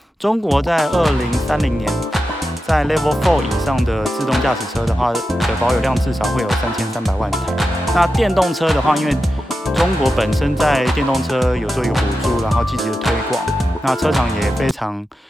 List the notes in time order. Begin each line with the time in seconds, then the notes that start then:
0.51 C2, kick, closed hi-hat
0.65 muted clean electric guitar stroke
0.78 D4 E4 A4, open hi-hat
0.93 C2 A3 D4 E4 G4 C5, closed hi-hat
1.05 muted clean electric guitar stroke, kick, clap, closed hi-hat
1.21 closed hi-hat
1.33 G1 A3 D4 E4 G4 C5, kick, open hi-hat
1.48 closed hi-hat
1.60 muted clean electric guitar stroke, kick, closed hi-hat
1.86 A1 A3 D4 E4 G4 A4 C5, open hi-hat
2.02 closed hi-hat
2.14 kick, clap, closed hi-hat
2.29 D4 E4 B4
2.42 E2, open hi-hat
2.56 muted clean electric guitar stroke, closed hi-hat
2.69 muted picked electric bass stroke, kick, closed hi-hat
2.83 A1, muted clean electric guitar stroke
2.96 D4 E4 A4, open hi-hat
3.11 C2 A3 D4 E4 G4 C5, closed hi-hat
3.23 muted clean electric guitar stroke, kick, clap, closed hi-hat
3.39 closed hi-hat
3.50 G1 A3 D4 E4 G4 C5, kick, open hi-hat
3.66 closed hi-hat
3.78 muted clean electric guitar stroke, kick, closed hi-hat
4.05 A3 D4 E4 G4 C5, open hi-hat
4.21 closed hi-hat
4.32 A3 D4 E4 G4 C5, kick, clap, closed hi-hat
4.47 D4 E4 B4
4.61 open hi-hat
4.75 G1, muted clean electric guitar stroke, closed hi-hat
4.87 F2, kick, closed hi-hat
5.02 muted clean electric guitar stroke
5.14 E4 F4 A4, open hi-hat
5.29 F2 A3 C4 E4 F4 C5, closed hi-hat
5.42 muted clean electric guitar stroke, kick, clap, closed hi-hat
5.57 closed hi-hat
5.69 C2 F3 A3 C4 C5 E5, kick, open hi-hat
5.84 closed hi-hat
5.96 muted clean electric guitar stroke, kick, closed hi-hat
6.23 C2 A3 C4 E4 F4 C5, open hi-hat
6.39 closed hi-hat
6.51 kick, clap, closed hi-hat
6.66 E4 F4 A4
6.78 A2, open hi-hat
6.93 muted clean electric guitar stroke, closed hi-hat
7.05 muted picked electric bass stroke, kick, closed hi-hat
7.20 C2, muted clean electric guitar stroke
7.32 E4 F4 A4, open hi-hat
7.47 F2 F3 A3 C4 C5 E5, closed hi-hat
7.60 muted clean electric guitar stroke, kick, clap, closed hi-hat
7.75 closed hi-hat
7.87 C2 A3 C4 E4 F4 C5 A5, kick, open hi-hat
8.02 closed hi-hat
8.15 G5, muted clean electric guitar stroke, kick, closed hi-hat
8.29 F5, closed hi-hat
8.41 E4 F4 A4, open hi-hat
8.57 closed hi-hat
8.69 E5, kick, clap, closed hi-hat
8.84 F3 A3 C4 E4 F4 G4 D5
8.96 open hi-hat
9.11 C2, muted clean electric guitar stroke, closed hi-hat
9.23 C2, kick, closed hi-hat
9.38 muted clean electric guitar stroke
9.50 D4 E4 A4, open hi-hat
9.65 C2 A3 D4 E4 G4 C5, closed hi-hat
9.78 muted clean electric guitar stroke, kick, clap, closed hi-hat
9.93 closed hi-hat
10.05 G1 A3 D4 E4 G4 C5, kick, open hi-hat
10.21 closed hi-hat
10.32 muted clean electric guitar stroke, kick, closed hi-hat
10.59 A1 A3 D4 E4 G4 B4 C5, open hi-hat
10.75 closed hi-hat
10.87 kick, clap, closed hi-hat
11.01 D4 E4 B4
11.14 E2, open hi-hat
11.29 muted clean electric guitar stroke, cross-stick, closed hi-hat
11.42 muted picked electric bass stroke, kick, closed hi-hat
11.56 A1, muted clean electric guitar stroke
11.68 D4 E4 G4, open hi-hat
11.84 C2 A3 C4 D4 E4 G4, closed hi-hat
11.96 kick, clap, closed hi-hat
12.11 closed hi-hat
12.24 G1 A3 D4 E4 G4 C5, kick, open hi-hat
12.39 closed hi-hat
12.51 D5, muted clean electric guitar stroke, kick, closed hi-hat
12.78 A3 D4 E4 G4 A4 C5, open hi-hat
12.93 closed hi-hat
13.05 A3 D4 E4 G4 C5 E5, kick, clap, closed hi-hat
13.20 D4 E4 A4
13.33 A5, open hi-hat
13.47 G1, muted clean electric guitar stroke, cross-stick, closed hi-hat
13.60 F2, kick, closed hi-hat
13.75 muted clean electric guitar stroke
13.87 E4 F4 A4, open hi-hat
14.02 F2 A3 C4 E4 F4 C5, closed hi-hat
14.14 muted clean electric guitar stroke, kick, clap, closed hi-hat
14.30 closed hi-hat
14.41 C2 F3 A3 C4 C5 E5, kick, open hi-hat
14.57 closed hi-hat